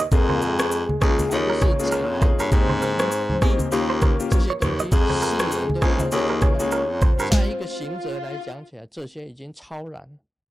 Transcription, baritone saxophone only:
0.12 0.85 F2 loud
1.02 1.23 C#2 loud
1.32 1.66 D#2 loud
1.79 2.11 C#2 medium
2.09 2.31 F2 medium
2.39 2.48 G2 medium
2.52 3.38 G#2 loud
3.72 4.15 D#2 loud
4.62 4.83 D#2 medium
4.92 5.65 F2 loud
5.82 6.03 C#2 loud
6.12 6.46 D#2 loud
6.59 6.91 C#2 medium
6.89 7.11 F2 medium
7.19 7.28 G2 medium

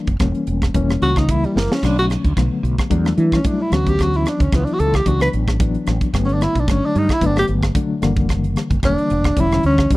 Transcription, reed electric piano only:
0.00 0.11 E3 loud
0.00 0.12 G3 medium
0.00 0.12 A#3 medium
0.00 0.12 D4 medium
0.20 0.69 E3 medium
0.20 0.69 G3 medium
0.20 0.69 A#3 medium
0.20 0.69 C#4 medium
0.75 1.23 E3 medium
0.75 1.23 G3 medium
0.75 1.23 A#3 medium
0.75 1.23 C#4 loud
1.29 1.77 E3 medium
1.29 1.77 G3 medium
1.29 1.78 A#3 medium
1.29 1.78 E4 medium
1.83 2.31 D3 medium
1.83 2.31 F#3 medium
1.83 2.32 A3 medium
1.83 2.32 C#4 medium
2.37 2.85 D3 medium
2.37 2.85 F#3 medium
2.37 2.85 A3 medium
2.37 2.85 B3 medium
2.90 3.39 F#3 medium
2.90 3.39 G3 medium
2.90 3.39 A3 medium
2.90 3.39 D4 loud
3.44 3.71 F#3 medium
3.44 3.72 G3 medium
3.44 3.72 A3 medium
3.44 3.72 E4 medium
3.72 4.44 E3 medium
3.72 4.44 F#3 medium
3.72 4.44 B3 medium
3.72 4.45 C#4 medium
4.52 5.00 E3 medium
4.52 5.00 F#3 medium
4.52 5.00 B3 medium
4.52 5.01 E4 medium
5.06 5.55 E3 medium
5.06 5.54 F#3 medium
5.06 5.55 B3 medium
5.06 5.55 D4 loud
5.60 6.08 E3 medium
5.60 6.09 F#3 medium
5.60 6.09 B3 medium
5.60 6.09 D4 medium
6.13 6.61 D3 medium
6.13 6.62 F#3 medium
6.13 6.62 A3 medium
6.13 6.62 B3 medium
6.67 7.16 D3 medium
6.67 7.16 F#3 medium
6.67 7.16 A3 medium
6.67 7.16 D4 medium
7.21 7.70 D3 medium
7.21 7.70 F#3 medium
7.21 7.70 A3 medium
7.21 7.71 B3 medium
7.75 8.01 D3 medium
7.75 8.02 F#3 medium
7.75 8.03 A3 medium
7.75 8.03 D4 medium
8.02 8.74 D3 medium
8.02 8.74 E3 medium
8.02 8.75 G3 medium
8.02 8.75 A#3 loud
8.83 9.31 D3 medium
8.83 9.31 E3 medium
8.83 9.31 G3 medium
8.83 9.32 A#3 medium
9.37 9.85 D3 medium
9.37 9.86 E3 medium
9.37 9.86 G3 medium
9.37 9.86 C#4 medium
9.90 9.97 D3 medium
9.90 9.97 E3 medium
9.90 9.97 G3 medium
9.90 9.97 C#4 medium

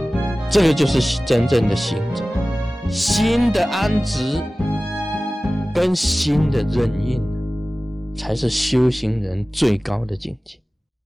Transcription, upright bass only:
0.13 0.61 A#1 medium
0.88 1.20 A#1 medium
1.37 1.53 F2 medium
1.62 2.09 A#1 medium
2.35 2.66 A#1 medium
2.85 3.00 F2 medium
3.08 3.55 G#1 medium
3.82 4.15 G#1 medium
4.34 4.50 D#2 medium
4.59 5.13 G#1 medium
5.43 5.83 G#1 medium
6.05 6.25 D#2 medium
6.35 10.16 G#1 medium

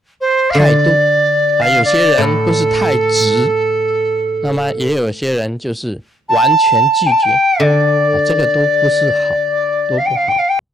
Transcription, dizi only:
0.20 0.52 C5 medium
0.50 0.61 F5 soft
0.59 1.63 D5 medium
1.61 1.83 F5 medium
1.84 2.23 D5 medium
2.22 4.95 A4 medium
6.29 7.08 A5 medium
7.06 7.13 G5 medium
7.11 7.24 A5 medium
7.23 7.64 G5 medium
7.63 9.99 D5 medium
9.98 10.07 F5 medium
10.06 10.17 G5 medium
10.16 10.30 F5 medium
10.28 10.40 G5 medium
10.39 10.50 F5 medium
10.49 10.59 G5 medium

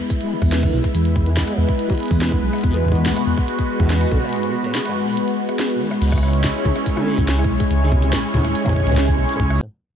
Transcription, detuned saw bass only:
0.42 0.67 E2 medium
0.74 0.80 B1 medium
0.95 1.41 E2 medium
1.58 1.65 E2 medium
2.11 2.36 E2 medium
2.43 2.49 B1 medium
2.64 3.10 E2 medium
3.27 3.34 E2 medium
3.80 4.05 E2 medium
4.12 4.18 B1 medium
6.02 6.48 C#2 loud
6.65 6.72 C#2 medium
7.18 7.43 C#2 medium
7.50 7.56 B1 medium
7.71 8.17 C#2 loud
8.34 8.41 C#2 medium
8.87 9.12 C#2 medium
9.19 9.25 B1 medium
9.40 9.61 C#2 loud

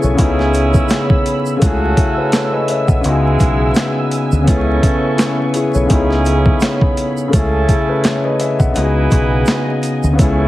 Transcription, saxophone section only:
0.19 1.24 C#4 loud
0.19 1.24 E4 medium
0.19 1.24 G#4 loud
1.63 2.67 A3 medium
1.63 2.67 C#4 medium
1.63 2.67 F#4 loud
3.05 4.10 G#3 loud
3.05 4.10 E4 medium
3.05 4.10 G#4 loud
4.47 5.52 C#4 medium
4.47 5.52 E4 medium
4.47 5.52 A4 loud
5.90 6.95 C#4 medium
5.90 6.95 E4 medium
5.90 6.95 G#4 loud
7.33 8.38 C#4 medium
7.33 8.38 E4 medium
7.33 8.38 A4 medium
8.76 9.81 E4 medium
8.76 9.81 G#4 medium
8.76 9.81 B4 loud
10.19 10.48 C#4 medium
10.19 10.48 E4 loud
10.19 10.48 A4 medium

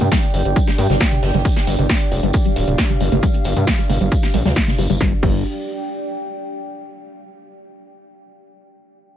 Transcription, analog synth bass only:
0.01 0.09 G2 medium
0.34 0.43 G1 loud
0.45 0.54 G1 medium
0.78 0.87 G2 loud
0.90 0.98 G1 medium
1.23 1.32 G1 medium
1.34 1.43 G1 medium
1.67 1.76 G1 loud
1.79 1.87 G1 medium
2.12 2.21 F1 loud
2.23 2.32 G1 medium
2.56 2.65 D1 loud
2.68 2.76 D1 medium
3.01 3.10 G1 medium
3.12 3.21 G1 medium
3.45 3.54 G1 loud
3.56 3.65 G2 medium
3.90 3.99 G1 loud
4.01 4.09 G1 medium
4.34 4.43 A#1 loud
4.45 4.54 D2 medium
4.78 4.87 G1 medium
4.90 4.98 G1 medium
5.01 5.13 G1 medium
5.23 5.43 G1 loud

